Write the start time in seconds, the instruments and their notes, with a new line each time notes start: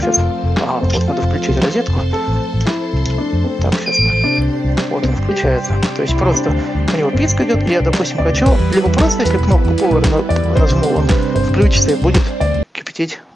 0.03 analog polysynth F3 A3 C4 A4, grand piano F4, string machine A4 C5 A5 C6
0.17 picked electric bass F1
0.44 picked electric bass F1
0.57 snare, clap
0.81 picked electric bass F1, grand piano C4
0.96 picked electric bass F2
1.08 grand piano F4
1.22 picked electric bass F1
1.34 grand piano F4
1.49 picked electric bass C2
1.62 snare, clap
1.88 picked electric bass F1
2.13 grand piano A4
2.28 picked electric bass A1
2.54 picked electric bass A1
2.65 grand piano E4, snare, clap
2.93 picked electric bass C2
3.07 picked electric bass C2
3.18 grand piano D4
3.33 picked electric bass F2
3.44 grand piano C4
3.59 picked electric bass F1
3.73 snare, clap
3.99 picked electric bass A1
4.12 picked electric bass A1
4.24 analog polysynth C3 G3 C4 D4 C5, grand piano D4, string machine G4 D5
4.38 picked electric bass C2
4.65 picked electric bass C2
4.78 snare, clap
5.03 picked electric bass C2, grand piano C4
5.17 picked electric bass G1
5.29 grand piano G4
5.43 picked electric bass C2
5.70 picked electric bass G1
5.83 snare, clap
6.08 picked electric bass C2, grand piano E4
6.22 picked electric bass C2
6.34 grand piano D4
6.49 picked electric bass D2
6.75 picked electric bass D2
6.88 snare, clap
7.13 picked electric bass G1, grand piano C4
7.28 picked electric bass G1
7.39 grand piano D4
7.54 picked electric bass G1
7.67 snare
7.80 picked electric bass C2
7.94 snare, clap
8.18 picked electric bass D2, grand piano D5
8.33 picked electric bass D2
8.45 analog polysynth G3 B3 E4 B4, string machine G3 B3 E4 B4, grand piano B4, kick, closed hi-hat, crash
8.59 picked electric bass E2, closed hi-hat
8.73 open hi-hat
8.86 picked electric bass E2, closed hi-hat
8.98 grand piano A4, kick, snare, clap, closed hi-hat
9.12 closed hi-hat
9.24 picked electric bass E2, grand piano B4, open hi-hat
9.38 picked electric bass E1, closed hi-hat
9.51 kick, closed hi-hat
9.65 picked electric bass E2, closed hi-hat
9.78 analog polysynth G3 B3 E4 B4, open hi-hat
9.91 picked electric bass B1, closed hi-hat
10.04 kick, snare, clap, closed hi-hat
10.17 closed hi-hat
10.29 picked electric bass E2, grand piano D5, open hi-hat
10.44 picked electric bass E2, closed hi-hat
10.55 analog polysynth C3 G3 C4 D4 C5, string machine C4 D4 C5, grand piano C5, kick, closed hi-hat
10.70 picked electric bass C2, closed hi-hat
10.83 open hi-hat
10.96 picked electric bass D2, closed hi-hat
11.09 grand piano B4, kick, snare, clap, closed hi-hat
11.23 closed hi-hat
11.35 picked electric bass G1, grand piano C5, open hi-hat
11.49 picked electric bass G1, closed hi-hat
11.62 kick, closed hi-hat
11.75 picked electric bass G1, closed hi-hat
11.88 open hi-hat
12.02 picked electric bass C2, closed hi-hat
12.15 kick, snare, clap, closed hi-hat
12.28 closed hi-hat
12.40 picked electric bass D2, grand piano D5, open hi-hat
12.54 picked electric bass D2, closed hi-hat